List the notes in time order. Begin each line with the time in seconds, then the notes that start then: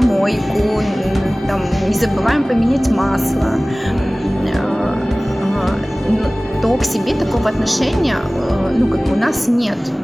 Already playing: F3 A#3 G4 G5
0.02 kick, snare, clap, closed hi-hat, cowbell
0.18 closed hi-hat
0.32 A#1, open hi-hat
0.47 snare, closed hi-hat
0.59 kick, closed hi-hat, cowbell
0.75 C2, closed hi-hat
0.88 open hi-hat
1.02 A#1, closed hi-hat
1.15 G1, kick, snare, clap, closed hi-hat, cowbell
1.31 closed hi-hat
1.44 F#1, open hi-hat
1.60 closed hi-hat
1.71 G1, kick, closed hi-hat, cowbell
1.87 closed hi-hat
2.00 G1, open hi-hat
2.18 closed hi-hat
2.28 kick, snare, clap, closed hi-hat, cowbell
2.45 closed hi-hat
2.57 F1, open hi-hat
2.73 closed hi-hat
2.85 kick, closed hi-hat, cowbell
3.01 G1, closed hi-hat
3.14 A#1, open hi-hat
3.29 G1, closed hi-hat
3.42 G2, kick, high tom, cowbell
3.57 D2, mid tom
3.70 mid tom
3.86 F#1, floor tom
3.98 G1 A4 A5, kick, closed hi-hat, cowbell
4.13 closed hi-hat
4.27 G1, open hi-hat
4.43 closed hi-hat
4.54 kick, snare, clap, closed hi-hat, cowbell
4.71 closed hi-hat
4.83 A#1, open hi-hat
4.99 snare, closed hi-hat
5.11 kick, closed hi-hat, cowbell
5.27 C2, closed hi-hat
5.40 open hi-hat
5.55 A#1, closed hi-hat
5.67 G1, kick, snare, clap, closed hi-hat, cowbell
5.83 closed hi-hat
5.96 F#1, open hi-hat
6.12 closed hi-hat
6.23 G1, kick, closed hi-hat, cowbell
6.39 closed hi-hat
6.52 G1, open hi-hat
6.69 closed hi-hat
6.80 kick, snare, clap, closed hi-hat, cowbell
6.96 closed hi-hat
7.09 F1, open hi-hat
7.24 closed hi-hat
7.36 kick, closed hi-hat, cowbell
7.52 G1, closed hi-hat
7.66 open hi-hat
7.80 A#1, closed hi-hat
7.92 G1, kick, snare, clap, closed hi-hat, cowbell
8.08 closed hi-hat
8.22 F#1, open hi-hat
8.38 closed hi-hat
8.49 G1 G4 G5, kick, closed hi-hat, cowbell
8.65 closed hi-hat
8.78 G1, open hi-hat
8.95 closed hi-hat
9.06 kick, snare, clap, closed hi-hat, cowbell
9.22 closed hi-hat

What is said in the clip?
мойку, там, не забываем поменять масло то к себе такого отношения, э, ну, как бы у нас нет.